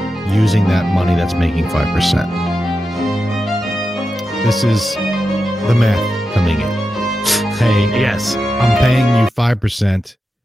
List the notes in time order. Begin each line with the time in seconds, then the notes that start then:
Already playing: E1 E2 C4 G4 A#4
0.00 A#4 A#5
0.14 G#4 G#5
0.27 F1 C4 F4 G#4 A#4
0.32 F2 C4 A#4 A#5
0.65 C4 G#4 G#5
0.81 G4 G5
0.97 F1 F2 C4 F4 F5
1.14 G4 G5
1.30 C4 G#4 G#5
1.47 A#4 A#5
1.64 F1 F2 C4 G#4 G#5
1.97 C4 G4 G5
2.13 F4 F5
2.29 F1 F2 C4 G#4 G#5
2.47 F4 F5
2.63 C4 G4 G5
2.80 F4 F5
2.91 G#3 C4 D#4
2.96 G#1 G#2 C4 G#4 C5 C6
3.29 C4 D#5 D#6
3.46 F5 F6
3.63 G#1 G#2 C4 D#5 D#6
3.95 C4 C#5 C#6
4.13 C5 C6
4.25 C#4 D#4 A#4 A#5
4.29 G1 G2 D#4 A#4
4.46 C#5 C#6
4.62 D#4 C5 C6
4.78 C#5 C#6
4.94 G1 G2 D#4 D#5 D#6
5.13 C5 C6
5.28 D#4 C#5 C#6
5.45 C5 C6
5.56 G#3 C4 D#4
5.60 G#1 G#2 D#4 G#4 C#5 C#6
5.93 D#4 C5 C6
6.10 A#4 A#5
6.26 G#1 G#2 D#4 G#4 G#5
6.44 A#4 A#5
6.59 D#4 C5 C6
6.77 C#5 C#6
6.93 G#1 G#2 D#4 C5 C6
7.26 D#4 A#4 A#5
7.43 G#4 G#5
7.60 G#1 G#2 D#4 C5 C6
7.93 D#4 A#4 A#5
8.10 C5 C6
8.22 G#3 C#4 F4
8.26 C#2 C#3 F4 C#5 C#6
8.60 F5 F6
8.76 D#5 D#6
8.92 C#3 C#4 F4 C#5 C#6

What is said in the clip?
using that money that's making 5%? This is the math coming in. Hey, yes, I'm paying you 5%.